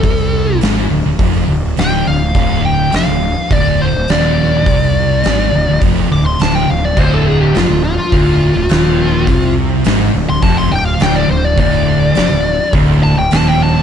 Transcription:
<<
  \new Staff \with { instrumentName = "Lead electric guitar" } { \time 4/4 \key d \minor \tempo 4 = 104 a'4 r2 g''8 f''8~ | f''8 g''8 f''4 d''8 c''8 d''4~ | d''2 r8 d'''16 c'''16 a''16 g''16 f''16 d''16 | c''16 a'16 gis'16 g'16 f'8 f'2~ f'8~ |
f'8 r4 r16 c'''16 a''16 c'''16 g''16 f''16 g''16 d''16 c''16 d''16 | d''2 r8 a''16 g''16 a''16 g''16 a''8 | }
  \new Staff \with { instrumentName = "Distorted electric guitar" } { \clef bass \time 4/4 \key d \minor c4 gis,8 d,16 d,16 f,8 d,8 d,8 d,8 | d,4 f,16 d,8 r16 d,8. d,16 ees,4 | c4 gis,8 d,16 d,16 f,8 d,8 d,8 d,8 | d,4 f,16 d,8 r16 d,8. d,16 ees,4 |
c4 gis,8 d,16 d,16 f,8 d,8 d,8 d,8 | d,4 f,16 d,8 r16 d,8. d,16 ees,4 | }
  \new Staff \with { instrumentName = "Distorted electric guitar" } { \clef bass \time 4/4 \key d \minor c4 gis,8 d,16 d,16 f,8 d,8 d,8 d,8 | d,4 f,16 d,8 r16 d,8. d,16 ees,4 | c4 gis,8 d,16 d,16 f,8 d,8 d,8 d,8 | d,4 f,16 d,8 r16 d,8. d,16 ees,4 |
c4 gis,8 d,16 d,16 f,8 d,8 d,8 d,8 | d,4 f,16 d,8 r16 d,8. d,16 ees,4 | }
  \new Staff \with { instrumentName = "Distorted electric guitar" } { \clef bass \time 4/4 \key d \minor r1 | r1 | r1 | d,4 f,16 d,8 r16 d,8. d,16 ees,4 |
c4 gis,8 d,16 d,16 f,8 d,8 d,8 d,8 | d,4 f,16 d,8 r16 d,8. d,16 ees,4 | }
  \new Staff \with { instrumentName = "Fingered electric bass" } { \clef bass \time 4/4 \key d \minor c,4 gis,,8 d,,16 d,,16 f,,8 d,,8 d,,8 d,,8 | d,,4 f,,16 d,,8 r16 d,,8. d,,16 ees,,4 | c,4 gis,,8 d,,16 d,,16 f,,8 d,,8 d,,8 d,,8 | d,,4 f,,16 d,,8 r16 d,,8. d,,16 ees,,4 |
c,4 gis,,8 d,,16 d,,16 f,,8 d,,8 d,,8 d,,8 | d,,4 f,,16 d,,8 r16 d,,8. d,,16 ees,,4 | }
  \new DrumStaff \with { instrumentName = "Drums" } \drummode { \time 4/4 <hho bd>4 <hho sn>4 <hho bd>4 <hho sn>4 | <hho bd>4 <hho sn>4 <hho bd>4 <hho sn>4 | <hho bd>4 <hho sn>4 <hho bd>4 <hho sn>4 | <cymc bd>4 <hho sn>4 <hho bd>4 <hho sn>4 |
<hho bd>4 <hho sn>4 <hho bd>4 <hho sn>4 | <hho bd>4 <hho sn>4 <hho bd>4 <hho sn>4 | }
>>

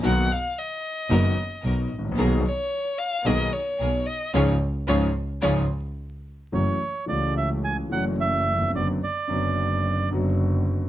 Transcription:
<<
  \new Staff \with { instrumentName = "Bandoneon" } { \time 4/4 \key cis \mixolydian \tempo 4 = 110 r1 | r1 | r1 | \key fis \minor cis''4 d''8 e''8 gis''8 fis''8 e''4 |
d''8 d''2 r4. | }
  \new Staff \with { instrumentName = "Violin" } { \time 4/4 \key cis \mixolydian fis''8 eis''8 dis''2~ dis''8 r8 | r8 cis''4 eis''8 dis''8 cis''4 dis''8 | cis''8 r8 cis''8 r8 cis''8 r4. | \key fis \minor r1 |
r1 | }
  \new Staff \with { instrumentName = "String section" } { \time 4/4 \key cis \mixolydian <b dis' ais'>8 r4. <b dis' ais'>8 r8 <b dis' ais'>8 r8 | <b gis' ais'>8 r4. <b gis' ais'>8 r8 <b gis' ais'>8 r8 | <cis' eis' gis'>8 r8 <cis' eis' gis'>8 r8 <cis' eis' gis'>8 r4. | \key fis \minor r1 |
r1 | }
  \new Staff \with { instrumentName = "Grand piano" } { \clef bass \time 4/4 \key cis \mixolydian << { <b,, b, dis ais b fis'>8 r4. <fis,, fis, dis ais b fis'>8 r8 <b,, b,>8 r8 | <b,, b, dis ais b gis'>8 r4. <b,, b, dis ais b gis'>8 r8 <b,, b,>8 r8 | <gis, cis eis>8 r8 <gis, cis eis>8 r8 <gis, cis eis>8 r4. | \key fis \minor <fis, e fis a cis' fis'>8 r8 <cis, cis e a cis' fis'>4. <fis, e fis a cis' fis'>4. |
<fis, d fis b fis'>8 r8 <fis, d fis b fis'>4. <fis, d fis b fis'>4. | } \\ { r2. r8 r32 gis,,32 a,,32 ais,,32 | r1 | r1 | r2. r8 r32 dis,32 e,32 eis,32 |
r1 | } >> }
  \new Staff \with { instrumentName = "Double bass" } { \clef bass \time 4/4 \key cis \mixolydian b,,8 r4. fis,,8 r8 b,,8 a,,8 | b,,8 r4. b,,8 r8 b,,8 r8 | cis,8 r8 cis,8 r8 cis,8 r4. | \key fis \minor fis,,8 r8 cis,4. fis,,4. |
fis,,8 r8 fis,,4. fis,,4. | }
>>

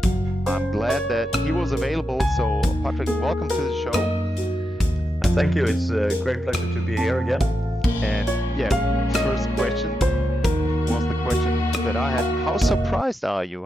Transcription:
<<
  \new Staff \with { instrumentName = "Grand piano" } { \time 6/8 \key bes \minor \tempo 4. = 46 r8 c''8 des''4 r8 aes''8 | r8 aes'8 bes'8 ees''4.~ | ees''2 r4 | r8 des''8 f''8 ees''8 des''8 c''8 |
bes'2~ bes'8 r8 | }
  \new Staff \with { instrumentName = "Felt piano" } { \time 6/8 \key bes \minor ges8 des'8 bes'8 des'8 bes'4 | ees8 bes8 ges'8 bes8 ges'4 | f8 c'8 bes'8 f8 <c' a''>8 <a' f''>8 | bes8 f'8 aes'8 f'8 aes'8 f'8 |
ees8 bes8 ges'8 bes8 <ges' f''>8 <bes ees''>8 | }
  \new Staff \with { instrumentName = "String section" } { \time 6/8 \key bes \minor r2. | r2. | r2. | <aes bes des'>2. |
<ees bes ges'>2. | }
  \new Staff \with { instrumentName = "Fingered electric bass" } { \clef bass \time 6/8 \key bes \minor ges,,4. bes,,4 des,8 | ees,4. ges,4 ees,8 | f,4. f,4 a,,8 | bes,,4 bes,,4. des,8 |
ees,4 ees,4. f,,8 | }
  \new DrumStaff \with { instrumentName = "Drums" } \drummode { \time 6/8 <hh bd>8 hh8 hh8 <hh ss>8 hh8 <hh bd>8 | <hh bd>8 hh8 hh8 <hh ss>8 hh8 <hh bd>8 | <hh bd>8 hh8 hh8 <hh ss>8 hh8 <hh bd>8 | <cymc bd>8 hh8 <hh bd>8 <hh ss>8 <hh ss>8 <hh bd>8 |
<hh bd>8 hh8 hh8 <hh ss>8 hh8 <hh bd>8 | }
>>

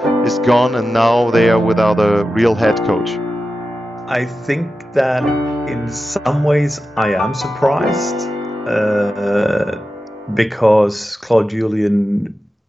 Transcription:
\new Staff \with { instrumentName = "Upright piano" } { \time 6/8 \key g \mixolydian \tempo 4. = 46 << { <e'' a''>16 r2 r8. | r2. | r2 <c''' fis'''>16 <a'' d'''>16 <fis'' b''>16 <e'' a''>16~ | <e'' a''>16 r2 r8. | } \\ { <g,, g, b d' g' b' d''>4. <f,, f, ees' f' a' c'' ees''>4. | <bes,, bes, d' f' bes' d'' f''>2. | <d, d d' fis' a' d'' fis''>2. | <g,, g, f' g' b' d'' f''>2. | } >> }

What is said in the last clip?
is gone, and now they are without a real head coach. I think that in some ways I am surprised uh, because Claude Julien